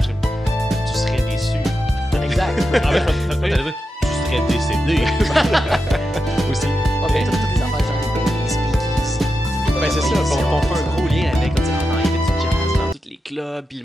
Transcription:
Already playing: grand piano G2 E4 G4 A4 C5 D5
0.00 fingered electric bass G1, kick, closed hi-hat
0.23 fingered electric bass A1, grand piano A2 E4 A4 C5, violin section B5, kick, closed hi-hat
0.46 fingered electric bass A1, grand piano E4 A4 D5, violin section A5, kick, closed hi-hat
0.60 closed hi-hat
0.70 fingered electric bass A1, snare, closed hi-hat
0.94 fingered electric bass A1, grand piano E4 A4 C5, closed hi-hat
1.18 fingered electric bass A1, violin section E5, kick, closed hi-hat
1.30 closed hi-hat
1.41 fingered electric bass A1, closed hi-hat
1.65 fingered electric bass A1, violin section G5, snare, closed hi-hat
1.89 fingered electric bass C2, kick, closed hi-hat
2.12 fingered electric bass D2, grand piano D3 F4 A4 D5, violin section F5, kick, closed hi-hat
2.35 fingered electric bass D2, kick, closed hi-hat
2.47 grand piano F4 A4 B4
2.60 fingered electric bass D2, snare, closed hi-hat
2.71 grand piano F4 A4 F5
2.83 fingered electric bass D2, kick, closed hi-hat
3.08 fingered electric bass D2, kick, closed hi-hat
3.20 closed hi-hat
3.31 fingered electric bass D2, closed hi-hat
3.55 violin section A5, kick, crash
3.91 violin section B5
4.02 fingered electric bass D2, grand piano D3 E4 F#4 D5, steel-string acoustic guitar D4, kick, crash
4.25 fingered electric bass D2, closed hi-hat
4.37 grand piano E4 F#4 D5, steel-string acoustic guitar E4
4.49 fingered electric bass D2, violin section A5, snare, closed hi-hat
4.72 fingered electric bass D2, steel-string acoustic guitar D4, closed hi-hat
4.96 fingered electric bass D2, grand piano E4 F#4 A4, steel-string acoustic guitar E4, violin section A5, kick, closed hi-hat
5.20 fingered electric bass D2, steel-string acoustic guitar D4, kick, closed hi-hat
5.43 fingered electric bass D2, violin section E5, snare, closed hi-hat
5.67 fingered electric bass F#1, open hi-hat
5.90 fingered electric bass G1, grand piano G2 G4 A4 B4, steel-string acoustic guitar D4, violin section D5, kick, closed hi-hat
6.14 fingered electric bass G1, closed hi-hat
6.26 steel-string acoustic guitar E4, violin section G5
6.37 fingered electric bass G1, grand piano G4 A4 B4, snare, closed hi-hat
6.61 fingered electric bass G1, steel-string acoustic guitar D4, grand piano G4 A4 B4, violin section A5, closed hi-hat
6.85 fingered electric bass G1, steel-string acoustic guitar D4, kick, closed hi-hat
7.08 fingered electric bass G1, kick, closed hi-hat
7.20 steel-string acoustic guitar B3
7.32 fingered electric bass G1, steel-string acoustic guitar A3, violin section A5, snare, closed hi-hat
7.56 fingered electric bass G1, steel-string acoustic guitar B3, kick, open hi-hat
7.67 violin section B5
7.79 fingered electric bass A1, grand piano A2 G4 A4 C5, steel-string acoustic guitar D4, kick, closed hi-hat
8.03 fingered electric bass A1, closed hi-hat
8.14 steel-string acoustic guitar E4, grand piano G4 A4 B4
8.26 fingered electric bass A1, violin section A5, snare, closed hi-hat
8.50 fingered electric bass A1, steel-string acoustic guitar D4, closed hi-hat
8.73 fingered electric bass A1, steel-string acoustic guitar E4, grand piano G4 A4 C5, violin section A5, kick, closed hi-hat
8.97 fingered electric bass A1, steel-string acoustic guitar D4, kick, closed hi-hat
9.20 fingered electric bass A1, violin section A5, snare, closed hi-hat
9.45 fingered electric bass C2, open hi-hat
9.67 fingered electric bass D2, grand piano D3 E4 F#4 D5, steel-string acoustic guitar D4, violin section D6, kick, closed hi-hat
9.91 fingered electric bass D2, closed hi-hat
10.03 steel-string acoustic guitar E4, violin section B5
10.14 fingered electric bass D2, grand piano E4 F#4 B4, snare, closed hi-hat
10.37 fingered electric bass D2, grand piano E4 F#4 D5, steel-string acoustic guitar F#4, violin section A5, closed hi-hat
10.62 fingered electric bass D2, steel-string acoustic guitar E4, kick, snare
10.74 snare
10.86 fingered electric bass D2, high tom
10.98 steel-string acoustic guitar D4, high tom
11.10 fingered electric bass D2, steel-string acoustic guitar D4, mid tom
11.22 mid tom
11.33 fingered electric bass D2, steel-string acoustic guitar E4, violin section F#5, floor tom
11.45 floor tom
11.56 fingered electric bass E2, grand piano E3 E4 G4 B4 E5, french horn section E3 E4, steel-string acoustic guitar D4, violin section G5, kick, crash
11.80 fingered electric bass E2, ride
11.93 steel-string acoustic guitar E4
12.04 fingered electric bass E2, violin section B5, snare, ride
12.27 fingered electric bass E2, steel-string acoustic guitar D4, grand piano E4 G4 B4 E5, kick, ride
12.40 violin section C6
12.50 fingered electric bass E2, french horn section G3 G4, steel-string acoustic guitar E4, kick, ride
12.75 fingered electric bass E2, steel-string acoustic guitar D4, grand piano E4 G4 B4 E5, violin section B5, kick, ride
12.86 grand piano E4 G4 B4 E5

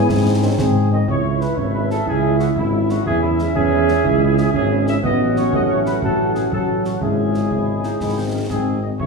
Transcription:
Already playing: euphonium B3, woodwind section E4, trumpet section G#4, piccolo G#5
0.09 tuba G#2, french horn section G#3 C4 D#4, euphonium C4, concert bass drum, snare
0.43 trombone section D#3 C4, euphonium C#4
0.58 tuba G#2, euphonium C4, trumpet section G#4, concert bass drum, snare
0.91 trombone section D#3 C4, euphonium C4, trumpet section D#5
1.08 tuba C#2, woodwind section C#4 E5, euphonium E4, trumpet section C#5, concert bass drum
1.24 french horn section G#3 C#4 E4
1.40 french horn section G#3 C#4 E4, trumpet section B4, snare
1.57 tuba G#1, euphonium C#4, trumpet section C#5, concert bass drum
1.73 french horn section G#3 C#4 E4, trumpet section B4
1.89 french horn section G#3 C#4 E4, trumpet section A4, snare
2.06 tuba C#2, euphonium E4, trumpet section G#4, concert bass drum
2.23 french horn section G#3 C#4 E4
2.39 french horn section G#3 C#4 E4, trumpet section F#4, snare
2.56 tuba G#1, trumpet section E4, concert bass drum
2.72 french horn section G#3 C#4 E4
2.88 french horn section G#3 C#4 E4, trumpet section F#4, snare
3.05 tuba E2, woodwind section C#4 E5, euphonium E4, trumpet section G#4, concert bass drum
3.21 french horn section G#3 C#4 E4, trumpet section E4
3.38 french horn section G#3 C#4 E4, snare
3.55 tuba E2, euphonium C#4, trumpet section G#4, concert bass drum
3.71 french horn section G#3 C#4 E4
3.88 french horn section G#3 C#4 E4, snare
4.04 tuba C#2, euphonium E4, concert bass drum
4.20 french horn section G#3 C#4 E4
4.37 french horn section G#3 C#4 E4, snare
4.53 tuba G#1, euphonium C#4, trumpet section G#4, concert bass drum
4.70 french horn section G#3 C#4 E4
4.87 french horn section G#3 C#4 E4, trumpet section E5, snare
5.03 tuba A1, french horn section F#3 C#4 F#4, euphonium B3, woodwind section C#4 F#5, trumpet section D#5, concert bass drum
5.36 trumpet section C#5, snare
5.53 tuba A1, euphonium A3, trumpet section D#5, concert bass drum
5.70 trumpet section C#5
5.86 trumpet section B4, snare
6.02 tuba A1, french horn section F#3 C#4 F#4, trumpet section A4, concert bass drum
6.35 trumpet section G#4, snare
6.51 tuba A1, euphonium F#3, french horn section F#3 C#4 F#4, trumpet section A4, concert bass drum
6.85 trumpet section F#4, snare
7.01 tuba G#1, french horn section G#3 C#4 E4, euphonium G#3, woodwind section C#4 E5, trumpet section G#4, concert bass drum
7.34 snare
7.50 tuba G#1, woodwind section E4, concert bass drum
7.83 woodwind section D#4, snare
8.00 tuba G#1, french horn section G#3 C4 D#4, woodwind section E4, concert bass drum, snare
8.17 woodwind section D#4
8.34 woodwind section C#4
8.49 tuba G#1, french horn section G#3 C4 D#4, woodwind section C4, trumpet section G#4, concert bass drum, snare
8.82 woodwind section A3, trumpet section D#5
8.99 tuba C#2, euphonium F#3, woodwind section C#4 E5, trumpet section C#5, concert bass drum

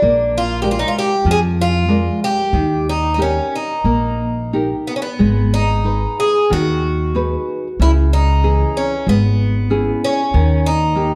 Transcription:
Already playing: bouzouki D4
0.02 upright bass A#1, nylon-string guitar A#3
0.38 bouzouki F4
0.62 nylon-string guitar G#3 A#4 D5, bouzouki G4
0.71 bouzouki F4
0.79 bouzouki D#4
0.88 bouzouki F4
0.99 bouzouki G4
1.25 upright bass F2, nylon-string guitar F3
1.31 bouzouki G#4
1.61 bouzouki F4
1.88 nylon-string guitar G#3 A#4 D5
2.24 bouzouki G4
2.53 upright bass D#2, nylon-string guitar D#3
2.89 bouzouki D#4
3.14 bouzouki D#4, nylon-string guitar D#4
3.18 bouzouki C#4, nylon-string guitar G4 A#4
3.56 bouzouki D#4
3.84 upright bass A#1, nylon-string guitar A#3
4.53 nylon-string guitar D#4 G4 A#4
4.87 bouzouki B3
4.96 bouzouki C#4
5.02 bouzouki B3
5.19 upright bass G#1, nylon-string guitar G#3
5.54 bouzouki D#4
5.84 nylon-string guitar D#4 G#4 B4
6.20 bouzouki G#4
6.50 upright bass D#2, nylon-string guitar D#3, bouzouki F#4
7.15 nylon-string guitar D#4 G#4 B4
7.80 upright bass C#2, nylon-string guitar C#3, bouzouki E4
8.13 bouzouki D#4
8.43 nylon-string guitar E3 C#4 G#4
8.77 bouzouki C#4
9.07 upright bass G#1, nylon-string guitar G#3, bouzouki B3
9.70 nylon-string guitar C#4 E4 G#4
10.04 bouzouki C#4
10.34 upright bass D#2, nylon-string guitar D#3
10.66 bouzouki D#4
10.95 nylon-string guitar A#3 D#4 G4

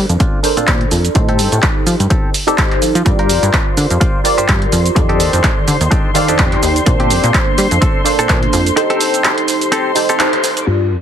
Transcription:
Already playing: analog polysynth A#3 D4 A4 C5
0.09 analog synth bass F2, closed hi-hat, shaker
0.20 clean electric guitar C4 D4 F4, kick, closed hi-hat, shaker
0.43 analog polysynth D4 A4 A#4 C5, open hi-hat, shaker
0.57 analog synth bass A#2, clean electric guitar C4 D4 F4, closed hi-hat, shaker
0.67 analog synth bass A#2, kick, clap, closed hi-hat, shaker
0.81 closed hi-hat
0.91 analog synth bass F2, muted clean electric guitar stroke, open hi-hat, shaker
1.05 closed hi-hat, shaker
1.15 analog synth bass A2, analog polysynth D#4 G4 A4 C5, muted clean electric guitar stroke, kick, closed hi-hat, shaker
1.29 clean electric guitar C4 G4 A4, closed hi-hat
1.39 analog synth bass G2, open hi-hat, shaker
1.52 analog synth bass A2, closed hi-hat, shaker
1.62 kick, clap, closed hi-hat, shaker
1.86 analog synth bass F3, open hi-hat, shaker
2.00 analog synth bass G2, closed hi-hat, shaker
2.10 clean electric guitar C4 G4 A4, kick, closed hi-hat, shaker
2.34 open hi-hat, shaker
2.47 clean electric guitar C4 G4 A4, analog polysynth D#4 G4 A4 D5, closed hi-hat, shaker
2.58 analog polysynth D#4 C5, kick, clap, closed hi-hat, shaker
2.71 clap, closed hi-hat
2.82 analog synth bass F3, muted clean electric guitar stroke, open hi-hat, shaker
2.95 analog synth bass F3, closed hi-hat, shaker
3.05 analog synth bass G2, analog polysynth F4 G4 A#4 D5, string section C5 C6, muted clean electric guitar stroke, kick, closed hi-hat, shaker
3.19 clean electric guitar F4 G4 A#4, closed hi-hat
3.29 analog synth bass F2, open hi-hat, shaker
3.43 analog synth bass G2, closed hi-hat, shaker
3.53 kick, clap, closed hi-hat, shaker
3.77 analog synth bass D3, open hi-hat, shaker
3.90 analog synth bass F2, closed hi-hat, shaker
4.00 clean electric guitar F4 G4 C5, kick, closed hi-hat, shaker
4.24 analog polysynth F4 G4 A#4 D5, open hi-hat, shaker
4.38 analog synth bass G2, clean electric guitar F4 G4 C5, closed hi-hat, shaker
4.48 analog synth bass G2, kick, clap, closed hi-hat, shaker
4.62 closed hi-hat
4.72 analog synth bass F2, muted clean electric guitar stroke, open hi-hat, shaker
4.86 closed hi-hat, shaker
4.95 analog synth bass F2, analog polysynth D#3 G4 A4 D5, muted clean electric guitar stroke, kick, closed hi-hat, shaker
5.09 clean electric guitar D4 D#4 G4 A4, closed hi-hat
5.20 analog synth bass D#2, open hi-hat, shaker
5.33 analog synth bass F2, closed hi-hat, shaker
5.43 kick, clap, closed hi-hat, shaker
5.68 analog synth bass D3, open hi-hat, shaker
5.81 analog synth bass D#2, closed hi-hat, shaker
5.91 clean electric guitar D4 D#4 G4 A4, kick, closed hi-hat, shaker
6.14 analog polysynth D#3 G4 A4 D5, clean electric guitar F5, open hi-hat, shaker
6.28 analog synth bass F2, clean electric guitar D4 D#4 G4 A4, closed hi-hat, shaker
6.38 analog synth bass F2, clean electric guitar G5, kick, clap, closed hi-hat, shaker
6.52 clap, closed hi-hat
6.63 analog synth bass D#2, muted clean electric guitar stroke, open hi-hat, shaker
6.76 closed hi-hat, shaker
6.86 analog synth bass A#2, analog polysynth A#3 D4 A4 C5, muted clean electric guitar stroke, kick, closed hi-hat, shaker
7.00 clean electric guitar C4 D4 G4, closed hi-hat
7.10 analog synth bass F2, open hi-hat, shaker
7.24 analog synth bass A#2, closed hi-hat, shaker
7.34 kick, clap, closed hi-hat, shaker
7.58 analog synth bass G3, open hi-hat, shaker
7.71 analog synth bass F2, closed hi-hat, shaker
7.81 clean electric guitar C4 D4 A4, kick, closed hi-hat, shaker
8.04 analog polysynth A#3 D4 A4 C5, open hi-hat, shaker
8.19 analog synth bass A#2, clean electric guitar C4 D4 A4, closed hi-hat, shaker
8.29 analog synth bass A#2, kick, clap, closed hi-hat, shaker
8.43 closed hi-hat
8.53 analog synth bass F2, muted clean electric guitar stroke, open hi-hat, shaker
8.66 closed hi-hat, shaker
8.76 analog polysynth D#4 G4 A4 C5, muted clean electric guitar stroke, closed hi-hat, shaker
8.90 clean electric guitar C4 G4 A4, closed hi-hat
9.01 open hi-hat, shaker
9.14 closed hi-hat, shaker
9.24 clap, closed hi-hat, shaker
9.38 closed hi-hat
9.48 open hi-hat, shaker
9.61 closed hi-hat, shaker
9.72 clean electric guitar C4 G4 A4, closed hi-hat, shaker
9.95 analog polysynth D#4 G4 A4 C5, open hi-hat, shaker
10.09 clean electric guitar C4 G4 A4, closed hi-hat, shaker
10.19 clap, closed hi-hat, shaker
10.33 clap, closed hi-hat
10.44 muted clean electric guitar stroke, open hi-hat, shaker
10.57 closed hi-hat, shaker
10.67 analog synth bass G2, analog polysynth F4 G4 A#4 D5, clean electric guitar F4 G4 A#4, string section D5 D6, crash
10.91 analog synth bass F2

